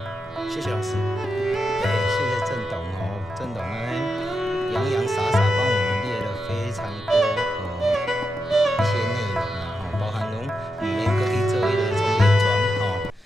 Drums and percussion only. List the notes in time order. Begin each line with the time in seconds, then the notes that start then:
0.06 tabla na
0.36 tabla na
0.65 tabla na, tabla ge
0.94 tabla ge
1.24 tabla te
1.40 tabla te
1.54 tabla ke
1.69 tabla te
1.84 tabla na, tabla ge
2.42 tabla na
2.72 tabla na
3.00 tabla tin, tabla ge
3.30 tabla na
3.44 tabla ke
3.59 tabla na
3.88 tabla na
4.18 tabla te
4.32 tabla te
4.47 tabla ke
4.61 tabla te
4.76 tabla na, tabla ge
5.05 tabla te
5.34 tabla na, tabla ge
5.91 tabla te
6.07 tabla te
6.21 tabla ke
6.36 tabla te
6.49 tabla tin, tabla ge
6.78 tabla na
7.08 tabla na
7.37 tabla na
7.65 tabla te
7.80 tabla te
7.94 tabla ke
8.08 tabla te
8.22 tabla te
8.37 tabla te
8.52 tabla ke
8.66 tabla te
8.79 tabla na, tabla ge
9.36 tabla na
9.65 tabla na
9.93 tabla tin, tabla ge
10.21 tabla na
10.49 tabla na
10.78 tabla na
11.06 tabla na, tabla ge
11.35 tabla ge
11.63 tabla na, tabla ge
11.92 tabla ge
12.20 tabla na, tabla ge
12.76 tabla te
12.90 tabla te
13.05 tabla ke